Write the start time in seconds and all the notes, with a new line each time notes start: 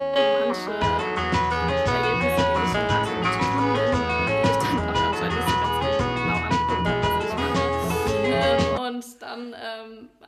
Already playing: E2 C#4
0.16 C#4 G#4
0.51 F#3 D#4
0.68 G#3 E4
0.81 E2 B4, kick, crash, high conga, shekere
0.99 F#3 B3 D#4 A4, closed hi-hat, low conga
1.16 E2 F#3 F#4 G#4, closed hi-hat, shekere
1.22 B3
1.32 E2 B2 B4, snare, closed hi-hat, shekere
1.43 shekere
1.50 E3 B3, closed hi-hat, shekere
1.55 G#4
1.60 low conga
1.68 B3 C#4 G#4, closed hi-hat, high conga
1.73 A4, shekere
1.86 B1 E2 B3 F#4, kick, closed hi-hat, low conga, shekere
2.03 B3 F#4, closed hi-hat, low conga
2.13 high conga, low conga
2.21 E2 C#4 F#4, snare, closed hi-hat
2.30 low conga
2.37 E2 B4, snare, closed hi-hat, low conga, shekere
2.54 F#2 F#3 D#4, closed hi-hat, high conga, shekere
2.63 low conga, shekere
2.72 A#1 G#2 G#3, kick, closed hi-hat
2.76 E4
2.89 A1 A2 E3 B3 C#4 B4, kick, closed hi-hat, high conga, shekere
2.93 muted clean electric guitar stroke
3.06 F#3 B3 D#4 A4, closed hi-hat, low conga
3.15 low conga
3.23 A1 F#3 C#4 G#4, closed hi-hat, shekere
3.27 C#4
3.39 A1 B4, snare, closed hi-hat, shekere
3.51 shekere
3.58 E3 B3 G#4, closed hi-hat, shekere
3.75 B3 C#4 G#4 A4, closed hi-hat, high conga
3.86 shekere
3.92 E2 A2 B3 E4, kick, closed hi-hat, low conga, shekere
4.09 B3 F#4, closed hi-hat, low conga
4.19 high conga, low conga
4.27 A1 C#4 A4, snare, closed hi-hat
4.44 A1 A2 B4, snare, closed hi-hat, shekere
4.61 G#2 F#3 D#4, closed hi-hat, high conga, shekere
4.70 low conga, shekere
4.78 E2 F#2 G#3 E4, kick, closed hi-hat
4.95 E1 E2 B4, kick, closed hi-hat, high conga, shekere
5.13 F#3 B3 D#4 A4, closed hi-hat, low conga
5.21 low conga
5.30 E1 F#3 B3 F#4 G#4, closed hi-hat, shekere
5.37 high conga
5.47 E1 B2 B4, snare, closed hi-hat, low conga, shekere
5.57 shekere
5.64 E3 B3 G#4, closed hi-hat, shekere
5.81 B3 C#4 G#4 A4, closed hi-hat, high conga
5.92 shekere
5.99 B1 E2 B3 F#4, kick, closed hi-hat, low conga, shekere
6.16 B3 F#4, closed hi-hat, low conga
6.25 high conga, low conga
6.34 E1 F#4, snare, closed hi-hat
6.43 low conga
6.51 E1 B2 B4, snare, closed hi-hat, low conga, shekere
6.69 E3 F#3 D#4, closed hi-hat, high conga, shekere
6.79 low conga
6.85 B1 G#3 B3 E4, kick, closed hi-hat
7.03 E1 E2 B4, kick, closed hi-hat, high conga, low conga, shekere
7.13 low conga
7.20 G#3 A4, closed hi-hat, low conga, shekere
7.30 A3 F#4, low conga
7.37 E1 B3 C#4 G#4, closed hi-hat, low conga, shekere
7.49 high conga
7.54 E1 E2 C#4 G#4 C#5, snare, closed hi-hat, shekere
7.73 E3, closed hi-hat
7.81 A3 F#4, low conga, shekere
7.89 B3 A4, closed hi-hat, low conga, shekere
7.95 G#4
7.99 shekere
8.07 G#1 C#4, muted clean electric guitar stroke, kick, closed hi-hat, shekere
8.11 G#4
8.16 low conga
8.24 G#3 G#4, closed hi-hat
8.33 high conga, low conga
8.41 E1 C#4 G#4, closed hi-hat, low conga, shekere
8.51 low conga
8.58 E1 E2 C#5, snare, closed hi-hat, shekere
8.69 low conga